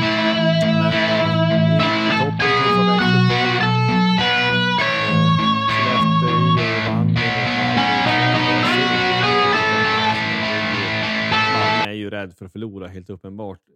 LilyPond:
<<
  \new Staff \with { instrumentName = "Lead electric guitar" } { \time 4/4 \key b \mixolydian \tempo 4 = 101 <e' e''>2. <e' e''>8 <a' a''>8 | <gis' gis''>4 <fis' fis''>4 <a' a''>4 <b' b''>4 | <cis'' cis'''>2. r4 | r4 <cis' cis''>8 <dis' dis''>8 <dis' dis''>8 <fis' fis''>4 <gis' gis''>8 |
<a' a''>4 r2 <a' a''>4 | }
  \new Staff \with { instrumentName = "Distorted electric guitar" } { \clef bass \time 4/4 \key b \mixolydian <a, e a>8 <a, e>8 <a, e>8 <a, e a>8 <a, e>8 <a, e>8 <a, e a>8 <a, e>8 | <b, fis b>8 <b, fis>8 <b, fis>8 <b, fis b>8 <b, fis>8 <b, fis>8 <b, fis b>8 <b, fis>8 | <a, e a>8 <a, e>8 <a, e>8 <a, e a>8 <a, e>8 <a, e>8 <a, e a>8 <a, e>8 | <b, fis b>8 <b, fis b>8 <b, fis b>8 <b, fis b>8 <b, fis b>8 <b, fis b>8 <b, fis b>8 <b, fis b>8 |
<a, e a>8 <a, e a>8 <a, e a>8 <a, e a>8 <a, e a>8 <a, e a>8 <a, e a>8 <a, e a>8 | }
>>